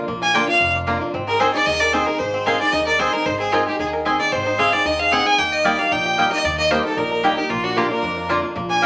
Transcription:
Already playing: F4 A#4
0.08 A#1 A#2 A#3
0.22 F4 G#5
0.34 D3 A#3 D4 F4 A#4 D5 G5 A#5
0.47 D4 F4 F5
0.60 F1 F2 F4
0.75 A#3
0.87 D3 A#3 D4 F4 D5 A#5
1.01 A#3 D4 F4
1.14 G#1 G#2 C4
1.27 G#4 A#4
1.40 G#3 C4 D#4 G#4 A#4 C5 D#5 G#5
1.53 D#4 G#4 D5
1.65 D#2 D#3 G#4 D#5
1.80 A#4 D5
1.93 G#3 C4 D#4 G#4 C5 D#5 G#5
2.06 D#4 G#4 A#4
2.19 G#1 G#2 D#4 C5
2.34 C4
2.46 G#3 C4 D#4 G#4 A#4 D#5 F5 G#5
2.59 D#4 G#4 D5
2.72 D#2 D#3 D#4 D#5
2.87 A#4 D5
2.99 G#3 C4 D#4 G#4 C5 D#5 G#5
3.13 D#4 G#4 A#4
3.26 G#1 G#2 D#4 C5
3.40 C4 G#4
3.52 G#3 C4 D#4 F4 G#4 A#4 D#5 G#5
3.67 D#4 G4 G#4
3.79 D#2 D#3 D#4 G#4
3.93 A#4
4.05 G#3 C4 D#4 G#4 D#5 G#5
4.20 D#4 G#4 D5
4.32 G#1 G#2 C4 C5
4.46 D#4
4.58 G#3 C4 D#4 G#4 D#5 F5 G#5
4.73 C4 D#4 G#4 D5
4.85 D#2 D#3 D#4 D#5
4.99 G#4 F5
5.11 G#3 C4 D#4 G#4 D#5 F#5 G#5
5.25 C4 D#4 G#4 G#5
5.38 D#2 D#3 A#3 G5
5.52 D#5
5.64 G3 A#3 D#4 G4 D5 D#5 G5
5.79 A#3 D#4 G4 F5
5.91 A#1 A#2 D#4 G5
6.05 G4
6.17 G3 A#3 D#4 G4 D#5 G5
6.31 A#3 D#4 G4 D#5
6.44 D#2 D#3 D#4 D5
6.58 A#3 D#5
6.71 G3 A#3 D#4 G4 A#4 C5 D#5 G5
6.84 D#4 G4 A4
6.97 A#1 A#2 D#4 A#4
7.11 A#4
7.23 G3 A#3 D#4 G4 D#5 G5
7.37 D#4 G4
7.50 A#1 A#2 A#3 F4
7.64 D4 F#4
7.76 D3 A#3 D4 F4 G4 D5 A#5
7.90 A#3 D4 F4 A#4
8.03 F2 D4
8.17 F4
8.29 D3 A#3 D4 F4 D5 A#5
8.43 A#3 D4 F4
8.56 A#1 A#2 A#3
8.70 D4 G#5
8.82 D3 A#3 F4 G5

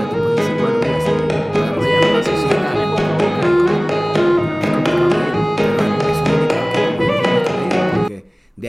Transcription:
Already playing: G#4
0.12 G#1 A#4, davul low
0.37 G#3 B3 D#4 G#4 B4, davul high
0.58 G#3 B3 D#4 G#4
0.62 A#4
0.81 D#2 B4, davul high
0.94 davul high
1.05 G#3 B3 D#4 G#4, davul high
1.11 A#4
1.30 G#1 G#4, davul high, davul low
1.38 A#4
1.43 davul high
1.48 G#4
1.53 G#3 B3 D#4 G#4, davul high
1.71 D5
1.77 G#1 B4, davul low
2.02 D#3 G#3 B3 D#4 G#4, davul high
2.14 A#4
2.26 D#2 G#4, davul high
2.48 D#3 G#3 B3 D#4 F#4 G#4, davul high
2.73 G#1 G#4, davul low
2.96 D#3 G#3 B3 D#4 F#4 G#4, davul high
3.18 D#3 G#3 B3 D#4 G#4, davul high
3.42 D#2 F4, davul high
3.66 D#3 G#3 B3 D#4 F#4 G#4, davul high
3.73 G#4
3.79 F#4
3.89 G#1 G#4, davul high
4.14 D#3 G#3 B3 D#4 F4 G#4, davul high
4.27 davul high
4.38 G#1 D#4, davul low
4.61 D#3 G#3 B3 D#4 G#4, davul high
4.86 D#2 F4, davul high
5.10 D#3 G#3 B3 D#4 F#4 G#4, davul high
5.34 G#1 G#4, davul low
5.57 D#3 G#3 B3 D#4 G#4 A#4, davul high
5.78 D#3 G#3 B3 D#4 G#4, davul high
6.00 D#2 G#4, davul high
6.25 D#3 G#3 B3 D#4 G#4, davul high
6.29 A#4
6.50 A#1 B4, davul high
6.74 D#3 G#3 B3 D#4 G#4, davul high
6.87 davul high
6.99 B1 B4, davul low
7.09 D5
7.20 D#3 B4
7.24 F#3 B3 D#4 F#4, davul high
7.37 A#4
7.46 F#2 G#4, davul high
7.66 G#4
7.71 D#3 F#3 B3 D#4 F#4, davul high
7.92 B1 G#4, davul low

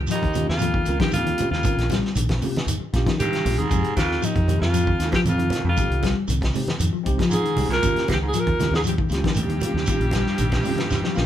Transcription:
0.07 D#2 F3, closed hi-hat, high conga, shekere
0.11 D#4
0.22 D#2, kick, closed hi-hat, high conga
0.34 D#3 A#3 C#4 F4 G4, closed hi-hat, low conga, shekere
0.49 D#2 F2 F4, snare
0.59 F3, closed hi-hat, high conga, low conga, shekere
0.74 D#3, kick
0.85 C#2 A#3 C#4 F4 A#4, closed hi-hat, shekere
0.99 G2 D#3 F3 G4, kick, snare, closed hi-hat
1.11 D#2 F2 F4, closed hi-hat, high conga, shekere
1.25 D#3, closed hi-hat, high conga
1.38 A#3 C#4 F4 G4, closed hi-hat, high conga, low conga, shekere
1.51 D#2 F2 C#3 F4, snare
1.63 D#3 A#3 C#4 F4 A#4, kick, closed hi-hat, shekere
1.77 A#1, snare, closed hi-hat
1.90 G3, kick, snare, closed hi-hat, high conga, shekere
2.03 muted fingered electric bass stroke, snare
2.15 A#1 D#3, closed hi-hat, high conga, shekere
2.29 kick, snare, closed hi-hat, high conga
2.42 C3 A#3 C#4 F4 G4, open hi-hat, low conga, shekere
2.56 snare, closed hi-hat, high conga
2.67 D#2 D#3, closed hi-hat, high conga, shekere
2.80 muted clean electric guitar stroke, muted fingered electric bass stroke
2.93 A#1 A#3 C#4 F4 G4, kick, snare, closed hi-hat, shekere
3.06 D#3 F3, kick, snare, closed hi-hat
3.19 G2 G4, closed hi-hat, high conga, low conga, shekere
3.31 D#3, snare, closed hi-hat
3.45 A#1 A#3 C#4 F4 G4, open hi-hat, high conga, low conga, shekere
3.58 D#2 G#2 C3 G#4, closed hi-hat
3.70 F2 C3 G#3 C4 D#4 G4, kick, closed hi-hat, shekere
3.84 closed hi-hat
3.96 D#2 F2 D#3 F4, kick, snare, closed hi-hat, high conga, shekere
4.11 snare
4.22 D#2 F3 D#4, closed hi-hat, high conga, shekere
4.35 F2, kick, closed hi-hat, high conga
4.47 D#3 G#3 C4 D#4 G4, closed hi-hat, low conga, shekere
4.57 F2 F4
4.61 F2, snare
4.73 F3, closed hi-hat, shekere
4.86 D#3, kick
4.99 D#2 G#3 C4 D#4 F4, snare, closed hi-hat, shekere
5.12 G2 F3 G4, kick, snare, closed hi-hat
5.24 F2, closed hi-hat, high conga, low conga, shekere
5.29 F4
5.38 D#3, closed hi-hat, high conga
5.50 G#3 C4 D#4 A#4, snare, closed hi-hat, high conga, low conga, shekere
5.63 F2 C3
5.69 F4
5.76 D#3 G#3 C4 D#4 G4, kick, closed hi-hat, shekere
5.90 C2, closed hi-hat
6.02 G3, kick, snare, closed hi-hat, high conga, shekere
6.28 C2 D#3, closed hi-hat, high conga, shekere
6.41 kick, snare, closed hi-hat, high conga
6.54 C3 G#3 C4 D#4 G4, open hi-hat, low conga, shekere
6.67 snare, closed hi-hat, high conga
6.79 F2 D#3, closed hi-hat, high conga, shekere
6.93 F3, muted fingered electric bass stroke
7.04 C2 G#3 C4 D#4 G4, kick, closed hi-hat, shekere
7.18 F3, kick, snare, closed hi-hat
7.29 G#2, closed hi-hat, high conga, shekere
7.33 G#4
7.44 D#3, closed hi-hat
7.56 C2 G#3 C4 D#4 G4, open hi-hat, high conga, low conga, shekere
7.69 C2 A#2 C3 A#4, snare, closed hi-hat
7.83 D#2 C#3 A#3 C#4 F4 G4, kick, closed hi-hat, shekere
7.96 snare, closed hi-hat
8.08 C#2 G2 D#3, kick, snare, closed hi-hat, high conga, shekere
8.13 G4
8.21 G#2
8.28 G#4
8.33 A#2 F3, closed hi-hat, high conga, shekere
8.40 A#4
8.47 D#2, kick, closed hi-hat, high conga
8.59 D#3 A#3 C#4 F4 G4, snare, closed hi-hat, low conga, shekere
8.71 D#2, snare, high conga
8.75 G#2 G#4
8.84 F3, closed hi-hat, high conga, shekere
8.88 G2 G4
8.98 D#3, kick
9.09 C#2 A#3 C#4 F4 G4, snare, closed hi-hat, shekere
9.23 D#3 F3, kick, snare, closed hi-hat
9.35 D#2, closed hi-hat, high conga, low conga, shekere
9.49 D#3, closed hi-hat, high conga
9.60 A#3 C#4 F4 G4, closed hi-hat, high conga, low conga, shekere
9.74 D#2 C#3, snare
9.85 A#3 F4, kick, closed hi-hat, high conga, shekere
9.89 D#3 C#4 G4
10.00 A#1, closed hi-hat
10.11 G3, kick, snare, closed hi-hat, high conga, shekere
10.26 muted fingered electric bass stroke, snare
10.38 A#1 D#3, closed hi-hat, high conga, shekere
10.50 kick, snare, closed hi-hat, high conga
10.63 A#3 C#4 F4, open hi-hat, low conga, shekere
10.67 C3 G4
10.75 snare, closed hi-hat, high conga
10.90 D#2 D#3, snare, high conga, shekere
11.04 F3, muted fingered electric bass stroke, snare
11.15 A#1 A#3 C#4 F4 A#4, snare, shekere

